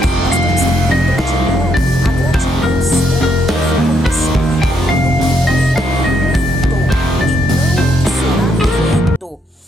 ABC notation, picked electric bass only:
X:1
M:4/4
L:1/8
Q:1/4=105
K:Eb
V:1 name="Picked electric bass" clef=bass
F,,, F,,, F,,,2 C,, F,,, F,,, F,,, | F,,, F,,, F,,, F,,, E,, E,, E,, E,, | F,,, F,,, F,,,2 C,, F,,, F,,, F,,, | F,,, F,,, F,,, F,,, C,, =A,,, B,,, G,,, |]